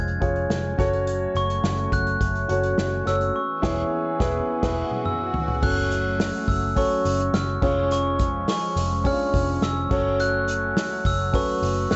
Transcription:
Already playing: F1 F3 G#3 C#4 F4 G#4 C#5 G#6
0.08 closed hi-hat
0.20 F1 F4 G#4 C#5, kick, closed hi-hat
0.36 closed hi-hat
0.50 F1, snare
0.78 F#1 F#3 A3 F#4 A4 C#5, kick, snare, closed hi-hat
0.93 closed hi-hat
1.07 closed hi-hat
1.35 F#1 C#6, closed hi-hat
1.50 closed hi-hat
1.64 F#1, snare
1.78 closed hi-hat
1.92 F#1 F#6, kick, closed hi-hat
2.07 closed hi-hat
2.21 F#1, kick, closed hi-hat
2.35 closed hi-hat
2.48 F#1 F#4 A4 C#5, closed hi-hat
2.63 closed hi-hat
2.78 F#1, snare
3.05 F#1 F#4 A4 C#5 E6, snare, closed hi-hat
3.21 closed hi-hat
3.35 E3 B3 G#4 C#6, swell
3.62 E1 E3 E4 G#4 C#5, kick, snare, crash
4.19 E1 E4 G#4 B4, kick, snare
4.62 E1 E4 G#4 B4, kick, snare, crash
4.91 mid tom
5.05 E6, mid tom
5.34 floor tom
5.48 floor tom
5.62 F#1 F#3 A3 C#4 F#4 A4 C#5 F#6, kick, crash
5.91 hi-hat pedal, open hi-hat
6.20 snare, hi-hat pedal, open hi-hat
6.48 F#1 E6, kick, hi-hat pedal, open hi-hat
6.76 C#4 F#4 A4 C#5 C#6, kick, hi-hat pedal, open hi-hat
6.91 open hi-hat
7.05 F#1, hi-hat pedal, open hi-hat
7.19 hi-hat pedal
7.33 F#1 F6, snare, hi-hat pedal, open hi-hat
7.62 F1 F3 G#3 C#4 F4 G#4 C#5, kick, snare, crash
7.91 C#6, hi-hat pedal, open hi-hat
8.19 kick, hi-hat pedal, open hi-hat
8.48 C#6, snare, hi-hat pedal, open hi-hat
8.76 F1, hi-hat pedal, open hi-hat
9.04 C#4 D4 G#4 C#5 F6, kick, hi-hat pedal, open hi-hat
9.12 F4
9.34 F1, kick, hi-hat pedal, open hi-hat
9.62 F1 E6, snare, hi-hat pedal, open hi-hat
9.90 F#1 F#3 A3 C#4 F#4 A4 C#5, kick, snare, crash
10.20 F#6, hi-hat pedal, open hi-hat
10.48 hi-hat pedal, open hi-hat
10.77 snare, hi-hat pedal, open hi-hat
11.05 F#1 E6, kick, hi-hat pedal, open hi-hat
11.33 C#4 F#4 A4 B4 C#6, kick, hi-hat pedal, open hi-hat
11.62 F#1, hi-hat pedal, open hi-hat
11.91 F#1 F#6, snare, hi-hat pedal, open hi-hat

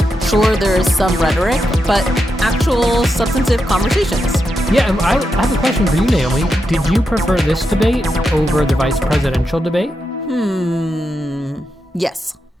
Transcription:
Already playing: E3 B3 E4 E5 E6
0.11 E1 F3, cross-stick, closed hi-hat
0.21 E1 F3, open hi-hat, ride
0.32 E1 F3, closed hi-hat
0.43 E3, kick, clap, closed hi-hat, ride
0.54 E1 E3, cross-stick, closed hi-hat
0.65 D1 E4, open hi-hat, ride
0.76 E1 F3, closed hi-hat
0.87 F3, kick, cross-stick, closed hi-hat, ride
0.97 D1 F3, closed hi-hat
1.08 D1 E3, open hi-hat, ride
1.19 D1 E3, closed hi-hat
1.30 E4, kick, cross-stick, clap, closed hi-hat, ride
1.41 D1 F3, closed hi-hat
1.52 D1 F3, open hi-hat, ride
1.63 D1 F3, cross-stick, closed hi-hat
1.74 E3, kick, closed hi-hat, ride
1.84 E1 E3, closed hi-hat
1.95 E1 E4, open hi-hat, ride
2.06 E1 F3, cross-stick, closed hi-hat
2.17 F3, kick, clap, closed hi-hat, ride
2.28 D1 F3, closed hi-hat
2.39 D1 E3, cross-stick, open hi-hat, ride
2.50 D1 E3, closed hi-hat
2.60 G3 E4, kick, closed hi-hat, ride
2.71 E1 F3, closed hi-hat
2.82 E1 F3, cross-stick, open hi-hat, ride
2.93 E1 F3, closed hi-hat
3.04 E3, kick, clap, closed hi-hat, ride
3.15 E1 E3, cross-stick, closed hi-hat
3.26 E1 E4, open hi-hat, ride
3.37 E1 F3, closed hi-hat
3.47 F3, kick, closed hi-hat, ride
3.58 E1 F3, cross-stick, closed hi-hat
3.69 E1 E3, open hi-hat, ride
3.80 E1 E3, closed hi-hat
3.91 E4, kick, cross-stick, clap, closed hi-hat, ride
4.02 E1 F3, closed hi-hat
4.13 D1 F3, open hi-hat, ride
4.24 E1 F3, closed hi-hat
4.34 E3, kick, cross-stick, closed hi-hat, ride
4.45 D1 E3, closed hi-hat
4.56 D1 E4, open hi-hat, ride
4.67 D1 F3, cross-stick, closed hi-hat
4.78 F3, kick, clap, closed hi-hat, ride
4.89 D1 F3, closed hi-hat
5.00 D1 E3, open hi-hat, ride
5.10 D1 E3, cross-stick, closed hi-hat
5.21 E4, closed hi-hat, ride
5.32 E1 F3, closed hi-hat
5.43 E1 F3, cross-stick, open hi-hat, ride
5.54 E1 D3, closed hi-hat
5.65 E3, clap, closed hi-hat, ride
5.76 E1 E4, closed hi-hat
5.87 E1 E3, cross-stick, open hi-hat, ride
5.97 E1 E3, closed hi-hat
6.08 E3 B3, kick, closed hi-hat, crash
6.19 E1 E3, closed hi-hat
6.30 E1 E4, cross-stick, open hi-hat
6.38 E1 F3 E5, closed hi-hat
6.52 F3, kick, clap, closed hi-hat
6.57 E4
6.63 E1 F3 B5, closed hi-hat
6.74 E1 E3, cross-stick, open hi-hat
6.84 E1 E3, closed hi-hat
6.95 E4, kick, closed hi-hat
7.06 E1 F3, cross-stick, closed hi-hat
7.17 E1 F3, open hi-hat
7.22 closed hi-hat
7.28 E1 F3, closed hi-hat
7.39 E3, kick, clap, closed hi-hat
7.50 E1 E3, cross-stick, closed hi-hat
7.61 D1 E4, open hi-hat
7.71 E1 F3, closed hi-hat
7.82 F3, kick, cross-stick, closed hi-hat
7.93 D1 F3, closed hi-hat
8.04 D1 E3, open hi-hat
8.15 D1 E3, closed hi-hat
8.26 E4, kick, cross-stick, clap, closed hi-hat
8.37 D1 F3, closed hi-hat
8.47 D1 F3, open hi-hat
8.58 D1 F3, cross-stick, closed hi-hat
8.69 E3, kick, closed hi-hat
8.80 E1 E3, closed hi-hat
8.91 E1 E4, open hi-hat
8.96 closed hi-hat
9.02 E1 F3, cross-stick, closed hi-hat
9.13 F3, kick, clap, closed hi-hat
9.24 D1 F3, closed hi-hat
9.34 E1 E3 B3, kick
9.41 E4
9.69 E5
9.76 B5

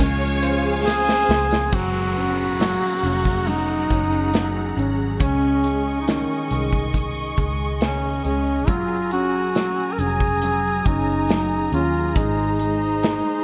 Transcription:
Already playing: G#5
0.00 C#2 C#3 F3 G#3 C#4 F4 G#4 C#5 F5
0.21 tambourine
0.42 C5, ride, tambourine
0.85 F3 G#3 C4 F4 G#4 C5, snare, tambourine
1.09 snare
1.29 C#2 C5, snare, tambourine
1.51 snare, tambourine
1.72 F#1 F#3 F#4 G#4 F#5 A#5, kick, closed hi-hat, downlifter
2.16 C#4, closed hi-hat
2.60 F#3, snare, closed hi-hat
3.03 F1 C#4, closed hi-hat
3.25 kick
3.47 F#3 D#4, closed hi-hat
3.90 F#1 C#4, kick, closed hi-hat
4.33 F#3, snare, closed hi-hat
4.77 G#1 C#4, closed hi-hat
5.19 C#2 C#4 D#5 C#6, kick, closed hi-hat
5.64 G#3, closed hi-hat
6.01 D#4
6.08 D#3 C#4, snare, closed hi-hat
6.51 C2 G#3, closed hi-hat
6.73 kick
6.94 kick, closed hi-hat
7.37 C#2 G#3, kick, closed hi-hat
7.81 C#3 C#4, snare, closed hi-hat
8.24 C#2 G#3 C#4, closed hi-hat
8.67 F#1 F#3 F4 G#5 A#5, kick, closed hi-hat
9.11 C#4 F#4, closed hi-hat
9.55 F#3, snare, closed hi-hat
9.92 A#4
9.98 F1 C#4 G#4, closed hi-hat
10.20 kick
10.42 F#3, closed hi-hat
10.85 F#1 C#4 D#4, kick, closed hi-hat
11.29 F#3, snare, closed hi-hat
11.72 D#2 C#4 F4, closed hi-hat
12.15 G#1 G#3 D#4 C5, kick, closed hi-hat
12.59 G#3, closed hi-hat
13.03 G#3, snare, closed hi-hat

